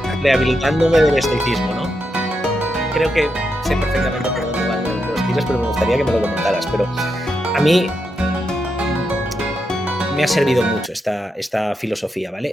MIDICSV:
0, 0, Header, 1, 6, 480
1, 0, Start_track
1, 0, Tempo, 302115
1, 52, Time_signature, 4, 2, 24, 8
1, 17253, End_track
2, 0, Start_track
2, 0, Title_t, "Mandolin"
2, 0, Program_c, 0, 25
2, 520, Note_on_c, 0, 58, 75
2, 525, Note_on_c, 0, 66, 84
2, 536, Note_on_c, 0, 73, 86
2, 543, Note_on_c, 0, 78, 99
2, 682, Note_off_c, 0, 58, 0
2, 684, Note_off_c, 0, 66, 0
2, 690, Note_off_c, 0, 73, 0
2, 693, Note_off_c, 0, 78, 0
2, 1471, Note_on_c, 0, 58, 97
2, 1480, Note_on_c, 0, 66, 98
2, 1489, Note_on_c, 0, 73, 84
2, 1494, Note_on_c, 0, 78, 102
2, 1637, Note_off_c, 0, 58, 0
2, 1641, Note_off_c, 0, 66, 0
2, 1646, Note_off_c, 0, 73, 0
2, 1648, Note_off_c, 0, 78, 0
2, 2439, Note_on_c, 0, 59, 76
2, 2446, Note_on_c, 0, 66, 92
2, 2455, Note_on_c, 0, 75, 94
2, 2460, Note_on_c, 0, 83, 87
2, 2600, Note_off_c, 0, 59, 0
2, 2603, Note_off_c, 0, 66, 0
2, 2608, Note_off_c, 0, 75, 0
2, 2610, Note_off_c, 0, 83, 0
2, 3392, Note_on_c, 0, 59, 93
2, 3403, Note_on_c, 0, 66, 102
2, 3408, Note_on_c, 0, 75, 101
2, 3413, Note_on_c, 0, 83, 110
2, 3555, Note_off_c, 0, 59, 0
2, 3561, Note_off_c, 0, 66, 0
2, 3563, Note_off_c, 0, 75, 0
2, 3566, Note_off_c, 0, 83, 0
2, 4354, Note_on_c, 0, 59, 100
2, 4365, Note_on_c, 0, 68, 94
2, 4370, Note_on_c, 0, 75, 94
2, 4377, Note_on_c, 0, 82, 96
2, 4516, Note_off_c, 0, 59, 0
2, 4521, Note_off_c, 0, 68, 0
2, 4523, Note_off_c, 0, 75, 0
2, 4527, Note_off_c, 0, 82, 0
2, 5319, Note_on_c, 0, 59, 91
2, 5325, Note_on_c, 0, 68, 95
2, 5333, Note_on_c, 0, 75, 100
2, 5340, Note_on_c, 0, 82, 108
2, 5477, Note_off_c, 0, 59, 0
2, 5480, Note_off_c, 0, 68, 0
2, 5484, Note_off_c, 0, 75, 0
2, 5488, Note_off_c, 0, 82, 0
2, 6271, Note_on_c, 0, 58, 88
2, 6278, Note_on_c, 0, 66, 89
2, 6287, Note_on_c, 0, 73, 97
2, 6294, Note_on_c, 0, 78, 96
2, 6432, Note_off_c, 0, 58, 0
2, 6436, Note_off_c, 0, 66, 0
2, 6440, Note_off_c, 0, 73, 0
2, 6444, Note_off_c, 0, 78, 0
2, 7239, Note_on_c, 0, 58, 87
2, 7246, Note_on_c, 0, 66, 101
2, 7255, Note_on_c, 0, 73, 99
2, 7258, Note_on_c, 0, 78, 109
2, 7395, Note_off_c, 0, 58, 0
2, 7399, Note_off_c, 0, 66, 0
2, 7403, Note_off_c, 0, 73, 0
2, 7405, Note_off_c, 0, 78, 0
2, 8198, Note_on_c, 0, 59, 92
2, 8211, Note_on_c, 0, 66, 87
2, 8216, Note_on_c, 0, 75, 96
2, 8221, Note_on_c, 0, 83, 106
2, 8354, Note_off_c, 0, 59, 0
2, 8361, Note_off_c, 0, 66, 0
2, 8363, Note_off_c, 0, 75, 0
2, 8366, Note_off_c, 0, 83, 0
2, 9150, Note_on_c, 0, 59, 87
2, 9156, Note_on_c, 0, 66, 87
2, 9162, Note_on_c, 0, 75, 104
2, 9169, Note_on_c, 0, 83, 118
2, 9310, Note_off_c, 0, 59, 0
2, 9313, Note_off_c, 0, 66, 0
2, 9316, Note_off_c, 0, 75, 0
2, 9320, Note_off_c, 0, 83, 0
2, 10112, Note_on_c, 0, 59, 86
2, 10118, Note_on_c, 0, 64, 103
2, 10128, Note_on_c, 0, 71, 91
2, 10133, Note_on_c, 0, 80, 107
2, 10271, Note_off_c, 0, 59, 0
2, 10274, Note_off_c, 0, 64, 0
2, 10279, Note_off_c, 0, 71, 0
2, 10282, Note_off_c, 0, 80, 0
2, 11069, Note_on_c, 0, 59, 94
2, 11076, Note_on_c, 0, 64, 96
2, 11082, Note_on_c, 0, 71, 102
2, 11090, Note_on_c, 0, 80, 106
2, 11230, Note_off_c, 0, 59, 0
2, 11233, Note_off_c, 0, 64, 0
2, 11236, Note_off_c, 0, 71, 0
2, 11240, Note_off_c, 0, 80, 0
2, 12032, Note_on_c, 0, 58, 92
2, 12041, Note_on_c, 0, 66, 97
2, 12046, Note_on_c, 0, 73, 85
2, 12055, Note_on_c, 0, 78, 97
2, 12192, Note_off_c, 0, 58, 0
2, 12196, Note_off_c, 0, 66, 0
2, 12199, Note_off_c, 0, 73, 0
2, 12203, Note_off_c, 0, 78, 0
2, 12992, Note_on_c, 0, 58, 81
2, 13001, Note_on_c, 0, 66, 95
2, 13005, Note_on_c, 0, 73, 98
2, 13015, Note_on_c, 0, 78, 99
2, 13153, Note_off_c, 0, 58, 0
2, 13157, Note_off_c, 0, 66, 0
2, 13159, Note_off_c, 0, 73, 0
2, 13164, Note_off_c, 0, 78, 0
2, 13956, Note_on_c, 0, 61, 95
2, 13967, Note_on_c, 0, 65, 95
2, 13973, Note_on_c, 0, 73, 96
2, 13979, Note_on_c, 0, 80, 100
2, 14116, Note_off_c, 0, 61, 0
2, 14121, Note_off_c, 0, 65, 0
2, 14124, Note_off_c, 0, 73, 0
2, 14127, Note_off_c, 0, 80, 0
2, 14922, Note_on_c, 0, 61, 95
2, 14931, Note_on_c, 0, 65, 94
2, 14939, Note_on_c, 0, 73, 101
2, 14946, Note_on_c, 0, 80, 102
2, 15080, Note_off_c, 0, 61, 0
2, 15084, Note_off_c, 0, 65, 0
2, 15088, Note_off_c, 0, 73, 0
2, 15091, Note_off_c, 0, 80, 0
2, 15881, Note_on_c, 0, 59, 84
2, 15891, Note_on_c, 0, 66, 90
2, 15895, Note_on_c, 0, 73, 104
2, 15902, Note_on_c, 0, 78, 93
2, 16041, Note_off_c, 0, 59, 0
2, 16045, Note_off_c, 0, 66, 0
2, 16048, Note_off_c, 0, 73, 0
2, 16051, Note_off_c, 0, 78, 0
2, 16840, Note_on_c, 0, 58, 93
2, 16847, Note_on_c, 0, 66, 92
2, 16854, Note_on_c, 0, 73, 115
2, 16861, Note_on_c, 0, 78, 112
2, 17002, Note_off_c, 0, 58, 0
2, 17005, Note_off_c, 0, 66, 0
2, 17009, Note_off_c, 0, 73, 0
2, 17012, Note_off_c, 0, 78, 0
2, 17253, End_track
3, 0, Start_track
3, 0, Title_t, "Five-string banjo"
3, 0, Program_c, 1, 105
3, 0, Note_on_c, 1, 66, 69
3, 60, Note_off_c, 1, 66, 0
3, 60, Note_on_c, 1, 66, 62
3, 531, Note_off_c, 1, 66, 0
3, 537, Note_on_c, 1, 66, 56
3, 782, Note_off_c, 1, 66, 0
3, 801, Note_on_c, 1, 66, 51
3, 1009, Note_on_c, 1, 68, 83
3, 1251, Note_off_c, 1, 66, 0
3, 1254, Note_off_c, 1, 68, 0
3, 1270, Note_on_c, 1, 66, 82
3, 1491, Note_on_c, 1, 61, 77
3, 1717, Note_off_c, 1, 66, 0
3, 1737, Note_on_c, 1, 66, 83
3, 1960, Note_on_c, 1, 71, 103
3, 1968, Note_off_c, 1, 66, 0
3, 1970, Note_off_c, 1, 61, 0
3, 2206, Note_off_c, 1, 71, 0
3, 2225, Note_on_c, 1, 71, 106
3, 2446, Note_on_c, 1, 66, 52
3, 2695, Note_off_c, 1, 66, 0
3, 2714, Note_on_c, 1, 66, 72
3, 2722, Note_off_c, 1, 71, 0
3, 2907, Note_off_c, 1, 66, 0
3, 2926, Note_on_c, 1, 66, 65
3, 3190, Note_on_c, 1, 71, 63
3, 3392, Note_off_c, 1, 71, 0
3, 3411, Note_on_c, 1, 71, 100
3, 3616, Note_off_c, 1, 66, 0
3, 3653, Note_off_c, 1, 71, 0
3, 3674, Note_on_c, 1, 73, 92
3, 3871, Note_off_c, 1, 73, 0
3, 3877, Note_on_c, 1, 75, 109
3, 4126, Note_off_c, 1, 75, 0
3, 4148, Note_on_c, 1, 71, 92
3, 4368, Note_on_c, 1, 63, 60
3, 4594, Note_off_c, 1, 71, 0
3, 4634, Note_on_c, 1, 70, 89
3, 4845, Note_off_c, 1, 70, 0
3, 4851, Note_on_c, 1, 68, 85
3, 5056, Note_off_c, 1, 63, 0
3, 5110, Note_on_c, 1, 71, 74
3, 5118, Note_off_c, 1, 68, 0
3, 5309, Note_off_c, 1, 71, 0
3, 5325, Note_on_c, 1, 59, 77
3, 5587, Note_on_c, 1, 71, 62
3, 5803, Note_off_c, 1, 59, 0
3, 5803, Note_off_c, 1, 71, 0
3, 5803, Note_on_c, 1, 66, 57
3, 6063, Note_on_c, 1, 73, 97
3, 6280, Note_off_c, 1, 66, 0
3, 6287, Note_on_c, 1, 66, 58
3, 6528, Note_off_c, 1, 66, 0
3, 6541, Note_off_c, 1, 73, 0
3, 6547, Note_on_c, 1, 66, 64
3, 6741, Note_on_c, 1, 75, 106
3, 7005, Note_off_c, 1, 66, 0
3, 7024, Note_on_c, 1, 66, 61
3, 7204, Note_off_c, 1, 75, 0
3, 7210, Note_on_c, 1, 73, 101
3, 7487, Note_off_c, 1, 66, 0
3, 7506, Note_on_c, 1, 66, 67
3, 7709, Note_on_c, 1, 71, 88
3, 7719, Note_off_c, 1, 73, 0
3, 7721, Note_off_c, 1, 66, 0
3, 7971, Note_off_c, 1, 71, 0
3, 7990, Note_on_c, 1, 71, 68
3, 8201, Note_on_c, 1, 63, 60
3, 8464, Note_on_c, 1, 66, 61
3, 8638, Note_off_c, 1, 71, 0
3, 8683, Note_on_c, 1, 59, 67
3, 8889, Note_off_c, 1, 63, 0
3, 8948, Note_on_c, 1, 63, 59
3, 9116, Note_off_c, 1, 66, 0
3, 9167, Note_on_c, 1, 66, 66
3, 9371, Note_off_c, 1, 59, 0
3, 9426, Note_on_c, 1, 59, 63
3, 9597, Note_off_c, 1, 63, 0
3, 9622, Note_off_c, 1, 59, 0
3, 9641, Note_on_c, 1, 59, 67
3, 9642, Note_off_c, 1, 66, 0
3, 9911, Note_on_c, 1, 73, 97
3, 10121, Note_on_c, 1, 71, 97
3, 10129, Note_off_c, 1, 73, 0
3, 10330, Note_off_c, 1, 59, 0
3, 10367, Note_off_c, 1, 71, 0
3, 10386, Note_on_c, 1, 71, 61
3, 10592, Note_on_c, 1, 68, 80
3, 10840, Note_off_c, 1, 68, 0
3, 10861, Note_on_c, 1, 59, 61
3, 11037, Note_off_c, 1, 71, 0
3, 11081, Note_on_c, 1, 71, 63
3, 11340, Note_on_c, 1, 68, 56
3, 11514, Note_off_c, 1, 59, 0
3, 11558, Note_off_c, 1, 68, 0
3, 11560, Note_off_c, 1, 71, 0
3, 11564, Note_on_c, 1, 61, 65
3, 11831, Note_on_c, 1, 70, 103
3, 12041, Note_off_c, 1, 70, 0
3, 12047, Note_on_c, 1, 66, 88
3, 12291, Note_off_c, 1, 66, 0
3, 12310, Note_on_c, 1, 66, 55
3, 12504, Note_off_c, 1, 66, 0
3, 12524, Note_on_c, 1, 66, 77
3, 12767, Note_off_c, 1, 66, 0
3, 12786, Note_on_c, 1, 66, 62
3, 12980, Note_off_c, 1, 66, 0
3, 12999, Note_on_c, 1, 66, 61
3, 13253, Note_off_c, 1, 61, 0
3, 13259, Note_on_c, 1, 61, 66
3, 13474, Note_off_c, 1, 61, 0
3, 13480, Note_off_c, 1, 66, 0
3, 13480, Note_on_c, 1, 61, 73
3, 13738, Note_on_c, 1, 65, 80
3, 13963, Note_on_c, 1, 68, 97
3, 13965, Note_off_c, 1, 65, 0
3, 14226, Note_on_c, 1, 71, 62
3, 14273, Note_off_c, 1, 61, 0
3, 14451, Note_off_c, 1, 68, 0
3, 14457, Note_on_c, 1, 73, 97
3, 14696, Note_off_c, 1, 73, 0
3, 14708, Note_on_c, 1, 61, 59
3, 14880, Note_off_c, 1, 71, 0
3, 14928, Note_on_c, 1, 71, 69
3, 15190, Note_on_c, 1, 68, 63
3, 15362, Note_off_c, 1, 61, 0
3, 15404, Note_off_c, 1, 68, 0
3, 15407, Note_off_c, 1, 71, 0
3, 15410, Note_on_c, 1, 66, 65
3, 15682, Note_on_c, 1, 71, 93
3, 15892, Note_on_c, 1, 73, 107
3, 15899, Note_off_c, 1, 71, 0
3, 16100, Note_off_c, 1, 66, 0
3, 16155, Note_on_c, 1, 66, 58
3, 16337, Note_off_c, 1, 73, 0
3, 16359, Note_off_c, 1, 66, 0
3, 16365, Note_on_c, 1, 73, 86
3, 16612, Note_off_c, 1, 73, 0
3, 16630, Note_on_c, 1, 66, 64
3, 16828, Note_off_c, 1, 66, 0
3, 16847, Note_on_c, 1, 66, 65
3, 17093, Note_off_c, 1, 66, 0
3, 17112, Note_on_c, 1, 66, 60
3, 17253, Note_off_c, 1, 66, 0
3, 17253, End_track
4, 0, Start_track
4, 0, Title_t, "Resonator guitar played with a steel bar"
4, 0, Program_c, 2, 25
4, 63, Note_on_c, 2, 66, 91
4, 517, Note_off_c, 2, 66, 0
4, 536, Note_on_c, 2, 66, 92
4, 1692, Note_off_c, 2, 66, 0
4, 1965, Note_on_c, 2, 68, 110
4, 3820, Note_off_c, 2, 68, 0
4, 3877, Note_on_c, 2, 70, 99
4, 5734, Note_off_c, 2, 70, 0
4, 5803, Note_on_c, 2, 66, 99
4, 7727, Note_on_c, 2, 63, 84
4, 7777, Note_off_c, 2, 66, 0
4, 9361, Note_off_c, 2, 63, 0
4, 9642, Note_on_c, 2, 64, 97
4, 11549, Note_on_c, 2, 66, 102
4, 11618, Note_off_c, 2, 64, 0
4, 13474, Note_off_c, 2, 66, 0
4, 13481, Note_on_c, 2, 65, 111
4, 14921, Note_on_c, 2, 68, 104
4, 14967, Note_off_c, 2, 65, 0
4, 15370, Note_off_c, 2, 68, 0
4, 15405, Note_on_c, 2, 66, 100
4, 16305, Note_off_c, 2, 66, 0
4, 16367, Note_on_c, 2, 70, 111
4, 17062, Note_off_c, 2, 70, 0
4, 17253, End_track
5, 0, Start_track
5, 0, Title_t, "Steel-string acoustic guitar"
5, 0, Program_c, 3, 25
5, 67, Note_on_c, 3, 42, 87
5, 537, Note_on_c, 3, 54, 88
5, 544, Note_on_c, 3, 58, 87
5, 557, Note_on_c, 3, 61, 85
5, 563, Note_on_c, 3, 66, 89
5, 773, Note_off_c, 3, 66, 0
5, 787, Note_off_c, 3, 54, 0
5, 790, Note_off_c, 3, 58, 0
5, 792, Note_on_c, 3, 66, 61
5, 797, Note_off_c, 3, 61, 0
5, 822, Note_on_c, 3, 61, 50
5, 975, Note_off_c, 3, 42, 0
5, 1001, Note_off_c, 3, 66, 0
5, 1016, Note_off_c, 3, 61, 0
5, 1031, Note_on_c, 3, 49, 93
5, 1492, Note_on_c, 3, 54, 82
5, 1501, Note_on_c, 3, 58, 95
5, 1512, Note_on_c, 3, 61, 92
5, 1513, Note_on_c, 3, 66, 90
5, 1936, Note_off_c, 3, 49, 0
5, 1949, Note_off_c, 3, 54, 0
5, 1953, Note_off_c, 3, 58, 0
5, 1959, Note_off_c, 3, 61, 0
5, 1959, Note_off_c, 3, 66, 0
5, 1977, Note_on_c, 3, 47, 83
5, 2431, Note_on_c, 3, 54, 79
5, 2445, Note_on_c, 3, 59, 99
5, 2456, Note_on_c, 3, 63, 104
5, 2464, Note_on_c, 3, 66, 95
5, 2888, Note_off_c, 3, 47, 0
5, 2897, Note_off_c, 3, 54, 0
5, 2904, Note_off_c, 3, 59, 0
5, 2910, Note_off_c, 3, 63, 0
5, 2913, Note_off_c, 3, 66, 0
5, 2931, Note_on_c, 3, 42, 93
5, 3391, Note_on_c, 3, 54, 81
5, 3403, Note_on_c, 3, 59, 92
5, 3413, Note_on_c, 3, 63, 88
5, 3425, Note_on_c, 3, 66, 94
5, 3844, Note_off_c, 3, 42, 0
5, 3856, Note_off_c, 3, 54, 0
5, 3862, Note_off_c, 3, 59, 0
5, 3867, Note_off_c, 3, 63, 0
5, 3873, Note_off_c, 3, 66, 0
5, 3891, Note_on_c, 3, 44, 93
5, 4354, Note_on_c, 3, 56, 100
5, 4364, Note_on_c, 3, 59, 95
5, 4376, Note_on_c, 3, 63, 80
5, 4384, Note_on_c, 3, 70, 98
5, 4803, Note_off_c, 3, 44, 0
5, 4817, Note_off_c, 3, 56, 0
5, 4822, Note_off_c, 3, 59, 0
5, 4828, Note_off_c, 3, 63, 0
5, 4832, Note_off_c, 3, 70, 0
5, 4840, Note_on_c, 3, 46, 97
5, 5299, Note_off_c, 3, 46, 0
5, 5326, Note_on_c, 3, 44, 84
5, 5782, Note_off_c, 3, 44, 0
5, 5798, Note_on_c, 3, 42, 95
5, 6273, Note_on_c, 3, 54, 80
5, 6286, Note_on_c, 3, 58, 81
5, 6297, Note_on_c, 3, 61, 93
5, 6300, Note_on_c, 3, 66, 83
5, 6715, Note_off_c, 3, 42, 0
5, 6735, Note_off_c, 3, 54, 0
5, 6741, Note_off_c, 3, 58, 0
5, 6747, Note_off_c, 3, 61, 0
5, 6748, Note_off_c, 3, 66, 0
5, 6753, Note_on_c, 3, 49, 95
5, 7226, Note_on_c, 3, 54, 86
5, 7240, Note_on_c, 3, 58, 86
5, 7248, Note_on_c, 3, 61, 86
5, 7253, Note_on_c, 3, 66, 101
5, 7672, Note_off_c, 3, 49, 0
5, 7690, Note_off_c, 3, 54, 0
5, 7697, Note_off_c, 3, 58, 0
5, 7701, Note_off_c, 3, 61, 0
5, 7704, Note_off_c, 3, 66, 0
5, 7709, Note_on_c, 3, 47, 88
5, 8194, Note_on_c, 3, 54, 81
5, 8207, Note_on_c, 3, 59, 100
5, 8214, Note_on_c, 3, 63, 94
5, 8220, Note_on_c, 3, 66, 105
5, 8630, Note_off_c, 3, 47, 0
5, 8654, Note_off_c, 3, 54, 0
5, 8661, Note_off_c, 3, 59, 0
5, 8664, Note_off_c, 3, 63, 0
5, 8667, Note_off_c, 3, 66, 0
5, 8680, Note_on_c, 3, 42, 99
5, 9150, Note_on_c, 3, 54, 88
5, 9165, Note_on_c, 3, 59, 88
5, 9172, Note_on_c, 3, 63, 89
5, 9181, Note_on_c, 3, 66, 99
5, 9595, Note_off_c, 3, 42, 0
5, 9612, Note_off_c, 3, 54, 0
5, 9620, Note_off_c, 3, 59, 0
5, 9623, Note_off_c, 3, 63, 0
5, 9627, Note_off_c, 3, 66, 0
5, 9646, Note_on_c, 3, 40, 96
5, 10119, Note_on_c, 3, 52, 87
5, 10132, Note_on_c, 3, 56, 86
5, 10142, Note_on_c, 3, 59, 96
5, 10147, Note_on_c, 3, 64, 91
5, 10558, Note_off_c, 3, 40, 0
5, 10577, Note_off_c, 3, 52, 0
5, 10583, Note_off_c, 3, 56, 0
5, 10588, Note_off_c, 3, 59, 0
5, 10590, Note_off_c, 3, 64, 0
5, 10609, Note_on_c, 3, 47, 92
5, 11079, Note_on_c, 3, 40, 78
5, 11520, Note_off_c, 3, 47, 0
5, 11537, Note_off_c, 3, 40, 0
5, 11563, Note_on_c, 3, 42, 91
5, 12039, Note_on_c, 3, 54, 89
5, 12048, Note_on_c, 3, 58, 89
5, 12059, Note_on_c, 3, 61, 107
5, 12068, Note_on_c, 3, 66, 83
5, 12273, Note_off_c, 3, 66, 0
5, 12292, Note_off_c, 3, 54, 0
5, 12292, Note_on_c, 3, 66, 60
5, 12296, Note_off_c, 3, 58, 0
5, 12302, Note_off_c, 3, 61, 0
5, 12325, Note_on_c, 3, 61, 51
5, 12478, Note_off_c, 3, 42, 0
5, 12505, Note_off_c, 3, 66, 0
5, 12520, Note_on_c, 3, 49, 91
5, 12522, Note_off_c, 3, 61, 0
5, 12992, Note_on_c, 3, 54, 87
5, 13007, Note_on_c, 3, 58, 78
5, 13011, Note_on_c, 3, 61, 78
5, 13021, Note_on_c, 3, 66, 88
5, 13249, Note_off_c, 3, 54, 0
5, 13253, Note_off_c, 3, 66, 0
5, 13257, Note_off_c, 3, 58, 0
5, 13258, Note_off_c, 3, 61, 0
5, 13272, Note_on_c, 3, 66, 65
5, 13296, Note_on_c, 3, 61, 58
5, 13437, Note_off_c, 3, 49, 0
5, 13476, Note_off_c, 3, 66, 0
5, 13488, Note_off_c, 3, 61, 0
5, 13496, Note_on_c, 3, 49, 87
5, 13975, Note_on_c, 3, 53, 86
5, 13978, Note_on_c, 3, 56, 88
5, 13990, Note_on_c, 3, 61, 97
5, 14001, Note_on_c, 3, 65, 101
5, 14407, Note_off_c, 3, 49, 0
5, 14428, Note_off_c, 3, 53, 0
5, 14429, Note_off_c, 3, 56, 0
5, 14435, Note_off_c, 3, 61, 0
5, 14440, Note_off_c, 3, 65, 0
5, 14450, Note_on_c, 3, 46, 82
5, 14905, Note_off_c, 3, 46, 0
5, 14930, Note_on_c, 3, 44, 89
5, 15386, Note_off_c, 3, 44, 0
5, 15409, Note_on_c, 3, 42, 95
5, 15881, Note_on_c, 3, 54, 83
5, 15892, Note_on_c, 3, 59, 89
5, 15901, Note_on_c, 3, 61, 99
5, 15908, Note_on_c, 3, 66, 96
5, 16127, Note_off_c, 3, 66, 0
5, 16137, Note_off_c, 3, 54, 0
5, 16143, Note_off_c, 3, 59, 0
5, 16146, Note_on_c, 3, 66, 60
5, 16147, Note_off_c, 3, 61, 0
5, 16171, Note_on_c, 3, 61, 55
5, 16326, Note_off_c, 3, 42, 0
5, 16357, Note_off_c, 3, 66, 0
5, 16366, Note_on_c, 3, 42, 93
5, 16370, Note_off_c, 3, 61, 0
5, 16843, Note_on_c, 3, 54, 76
5, 16851, Note_on_c, 3, 58, 102
5, 16866, Note_on_c, 3, 61, 87
5, 16878, Note_on_c, 3, 66, 101
5, 17253, Note_off_c, 3, 42, 0
5, 17253, Note_off_c, 3, 54, 0
5, 17253, Note_off_c, 3, 58, 0
5, 17253, Note_off_c, 3, 61, 0
5, 17253, Note_off_c, 3, 66, 0
5, 17253, End_track
6, 0, Start_track
6, 0, Title_t, "Upright bass"
6, 0, Program_c, 4, 32
6, 65, Note_on_c, 4, 30, 98
6, 380, Note_off_c, 4, 30, 0
6, 537, Note_on_c, 4, 30, 90
6, 942, Note_off_c, 4, 30, 0
6, 1013, Note_on_c, 4, 32, 82
6, 1419, Note_off_c, 4, 32, 0
6, 1484, Note_on_c, 4, 34, 88
6, 1894, Note_off_c, 4, 34, 0
6, 1968, Note_on_c, 4, 35, 92
6, 2608, Note_off_c, 4, 35, 0
6, 2932, Note_on_c, 4, 42, 87
6, 3570, Note_off_c, 4, 42, 0
6, 3886, Note_on_c, 4, 32, 98
6, 4206, Note_off_c, 4, 32, 0
6, 4362, Note_on_c, 4, 35, 87
6, 4770, Note_off_c, 4, 35, 0
6, 4841, Note_on_c, 4, 34, 89
6, 5249, Note_off_c, 4, 34, 0
6, 5320, Note_on_c, 4, 32, 80
6, 5729, Note_off_c, 4, 32, 0
6, 5805, Note_on_c, 4, 30, 97
6, 6444, Note_off_c, 4, 30, 0
6, 6756, Note_on_c, 4, 37, 85
6, 7397, Note_off_c, 4, 37, 0
6, 7713, Note_on_c, 4, 35, 97
6, 8035, Note_off_c, 4, 35, 0
6, 8192, Note_on_c, 4, 35, 86
6, 8603, Note_off_c, 4, 35, 0
6, 8681, Note_on_c, 4, 37, 95
6, 9087, Note_off_c, 4, 37, 0
6, 9158, Note_on_c, 4, 39, 84
6, 9566, Note_off_c, 4, 39, 0
6, 9638, Note_on_c, 4, 40, 98
6, 10278, Note_off_c, 4, 40, 0
6, 10599, Note_on_c, 4, 35, 83
6, 11239, Note_off_c, 4, 35, 0
6, 11558, Note_on_c, 4, 42, 90
6, 12199, Note_off_c, 4, 42, 0
6, 12522, Note_on_c, 4, 40, 82
6, 12929, Note_off_c, 4, 40, 0
6, 13005, Note_on_c, 4, 39, 84
6, 13412, Note_off_c, 4, 39, 0
6, 13485, Note_on_c, 4, 37, 95
6, 14125, Note_off_c, 4, 37, 0
6, 14444, Note_on_c, 4, 32, 95
6, 15085, Note_off_c, 4, 32, 0
6, 15401, Note_on_c, 4, 42, 101
6, 16045, Note_off_c, 4, 42, 0
6, 16370, Note_on_c, 4, 42, 92
6, 17013, Note_off_c, 4, 42, 0
6, 17253, End_track
0, 0, End_of_file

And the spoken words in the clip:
Rehabilitándome del estoicismo, ¿no? Creo que sé perfectamente por dónde van los tiros, pero me gustaría que me lo comentaras. Pero a mí mm, me ha servido mucho esta, esta filosofía, ¿vale?